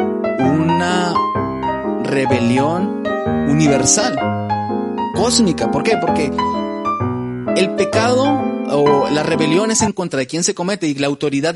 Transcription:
upright piano
Already playing: G#3 A#3 E4 F#4 A#4
0.24 E5
0.39 F2 F3 G5
0.45 D#5
0.69 A#5
0.88 G#3 D#4 F4 G4
1.15 C6
1.35 C2
1.63 A#5
1.68 D#5
1.83 G#3 D#4 F4 G4
2.25 G#5
2.30 A#1 C#5
2.56 G#5
2.77 G#3 A#3 C#4
3.05 D#5
3.09 G4
3.26 D#2
3.66 E5 F5
3.73 G3 C#4 D#4
4.00 D#5
4.17 G#2 C5 F5
4.50 G#5
4.69 G#3 A#3 C4 F4
4.98 A#5
5.14 D#2
5.59 G#3 A#3 C4 F4 G5
5.91 F5
6.07 E2 G#3 D5 G#5
6.38 B5
6.53 G#3 D4 E4
6.85 D6
7.00 B1
7.46 G#3 D4 E4 E5
7.78 D5
7.92 A1 C5 E5
8.25 C5 G5
8.39 A3 B3 C4 G4
8.86 E1 G5 B5
9.33 A3 B3 C4 G4
9.80 D2 F5 A5

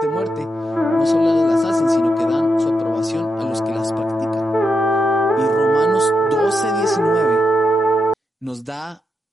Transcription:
duduk
Already playing: A4
0.04 A2
0.76 E4
0.83 D4
0.92 E4
4.54 A4
4.63 G4
5.30 A4
6.27 G#4
6.46 G4
6.83 A4
6.90 G4
6.99 A4

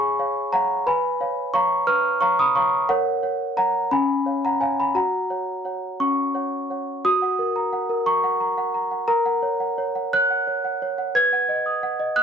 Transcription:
celesta
Already playing: G#4 C#5 F5 G#5 B5 C#6
0.19 C#5 F5
0.52 C#5 F5 F#5 A#5
0.87 B4 G#5 B5
1.21 C#5 F5
1.54 C#5 F5 A#5 C#6
1.87 B4 C#6 F6
2.21 C#5 F5 A#5 C#6
2.39 B5 D#6
2.56 C#5 F5 A#5 C#6
2.89 A#4 C#5 F#5
3.23 C#5 F#5
3.57 C#5 F#5 A#5
3.91 C#4 G#5 B5
4.26 C#5 F5
4.45 F#5 A#5
4.61 C#5 F5 G#5
4.80 G#5 B5
4.95 F#4 F#5 A#5
5.30 C#5 F#5
5.65 C#5 F#5
6.00 C#4 C#6
6.34 C#5 F#5
6.70 C#5 F#5
7.05 F#4 D#6
7.22 F#5
7.39 A#4
7.56 A#5
7.73 F#5
7.89 A#4
8.06 A#5 C#6
8.24 F#5
8.40 A#5
8.58 F#5
8.74 A#5
8.91 F#5
9.08 A#4 A#5
9.26 F#5
9.43 C#5
9.60 F#5
9.78 C#5
9.95 F#5
10.13 C#5 F#6
10.30 F#5
10.47 C#5
10.65 F#5
10.82 C#5
10.98 F#5
11.15 B4 G#6
11.33 F#5
11.49 D#5
11.66 D#6
11.83 F#5
12.00 D#5
12.16 D#6 F#6

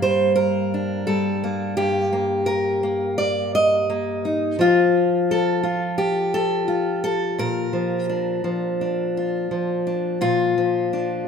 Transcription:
steel-string acoustic guitar
Already playing: G2 A#3
0.02 G3 C5
0.36 A#4
0.74 D4
1.07 G3 A4
1.44 A#3
1.77 G2 G4
2.13 A#3
2.46 A#4
2.83 A#3
3.18 D5
3.55 D#5
3.90 A#3
4.25 D#4
4.59 F3 F4
5.31 A4
5.63 F4
5.98 G4
6.34 A4
6.68 F4
7.04 A4
7.38 A#2 A#4
7.73 F3
8.09 D4
8.44 F3
8.81 D4
9.17 F4
9.51 F3
9.87 D4
10.21 A#2 F4
10.58 F3
10.93 D4

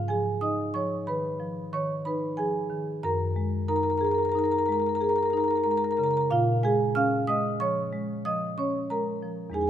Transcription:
marimba
Already playing: G#2
0.08 F3 G#4 G#5
0.41 D#4 D#5 D#6
0.74 F3 C#5 C#6
1.07 D#3 B4 B5
1.40 F3
1.73 D#3 C#5 C#6
2.05 D#4 B4 B5
2.37 F3 G#4 G#5
2.70 D#3
3.03 F#2 A#4 A#5
3.36 G#3
3.68 D#4 A#4 A#5
3.76 A#4 A#5
3.83 A#4 A#5
3.90 A#4 A#5
3.98 G#4 A#4 A#5
4.04 A#4 A#5
4.11 A#4 A#5
4.18 A#5
4.23 A#4 A#5
4.29 A#4 A#5
4.35 D#4 A#4 A#5
4.44 A#4 A#5
4.51 A#4 A#5
4.58 A#4 A#5
4.66 G#3 A#4 A#5
4.72 A#4 A#5
4.80 A#4 A#5
4.86 A#4 A#5
4.95 A#4 A#5
5.01 G#4 A#4 A#5
5.09 A#4 A#5
5.16 A#4 A#5
5.23 A#4 A#5
5.30 D#4 A#4 A#5
5.37 A#4 A#5
5.44 A#4 A#5
5.51 A#5
5.55 A#4 A#5
5.64 G#3 A#4 A#5
5.71 A#4 A#5
5.77 A#4 A#5
5.84 A#4 A#5
5.91 A#4 A#5
5.97 C#3 A#4 A#5
6.04 A#4 A#5
6.11 A#4 A#5
6.17 A#4 A#5
6.30 A#2 F4 F5
6.63 G#3 G#4 G#5
6.95 C#4 F5 F6
7.27 G#3 D#5 D#6
7.60 F3 C#5 C#6
7.93 G#3
8.25 F3 D#5 D#6
8.58 C#4 C#5 C#6
8.90 G#3 A#4 A#5
9.22 F3
9.50 E2 G#3 D#4
9.54 G#4 G#5
9.61 G#4 G#5

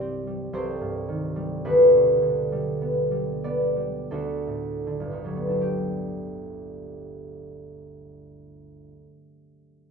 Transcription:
harp
Already playing: C2 G2 E3 G3 G4 C5 D5 E5
0.01 C4
0.27 G3
0.53 C2 G4 A4 C5
0.81 G2
1.08 D#3
1.36 G3
1.65 D2 D4 G4 B4
1.94 B2
2.22 D3
2.52 G3
2.81 B3
3.11 G3
3.44 B3 D5
3.76 G3
4.11 D2 D4 F#4 A4
4.47 A2
4.87 D3
5.00 G1
5.12 D2
5.24 F#3 G3
5.36 B3
5.49 D4
5.61 G4

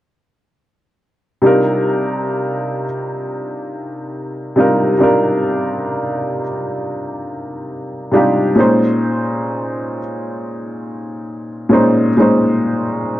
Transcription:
upright piano
1.42 C3 G3 D4 D#4
1.46 F4 A#4
4.56 C3 G3 D4 D#4 F4
4.60 A#4
4.98 C3 G3 D4 D#4
5.03 F4 A#4
8.12 C3 G3 D4 D#4 F4
8.17 G4
8.55 A#2 G#3 C#4 D#4
8.60 C5
11.69 A#2 G#3 C#4 D#4
11.74 C5
12.17 A#2 G#3 C#4 D#4
12.22 C5

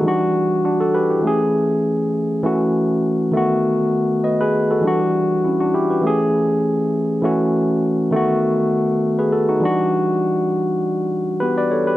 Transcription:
tine electric piano
Already playing: D#4
0.02 E3 G3 D4
0.08 F#4
0.65 D4 F#4
0.80 F#4 A4
0.94 G4 B4
1.10 E4 G4
1.21 E3 A3
1.25 C#4 G#4
2.43 E3 A3 C#4 F#4
3.31 D#3 A3 B3
3.37 F#4
4.24 B4 D#5
4.41 G#4 B4
4.71 F#4 A4
4.82 E3 G3 D4
4.87 F#4
5.44 C#4 E4
5.61 D4 F#4
5.74 E4 G4
5.90 G4 B4
6.01 E3 A3 C#4
6.07 G#4
7.22 E3 A3 C#4 F#4
8.11 D#3 A3 B3
8.16 F#4
9.19 G#4 B4
9.32 F#4 A4
9.49 D#4 F#4
9.60 E3 G3 D4
9.65 F#4
11.40 B3 G4 B4
11.58 B4 D5
11.71 A4 C#5
11.87 G4 B4

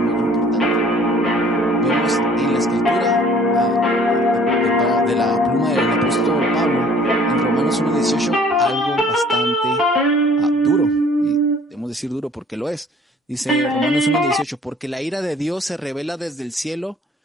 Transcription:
clean electric guitar
Already playing: A#2 F3 A3 D4
0.60 A#2 F3 A3 D4
1.24 A#2 F3 A3 D4
1.89 A#2 F3 A3 D4
2.85 C3 G3 A#3 F4
3.83 C3 G3 A#3 F4
4.47 C3 G3
4.51 A#3 F4
5.76 A#2 F3 A3 D4
6.40 A#2 F3 A3 D4
7.05 A#2 F3
7.09 A3 D4
8.33 G4
8.50 F4
8.65 G4
8.98 A4
9.14 A#4
9.30 A4
9.79 F4
9.95 D4
13.49 D4
13.64 C4
13.82 D4
14.14 F4
14.31 G4

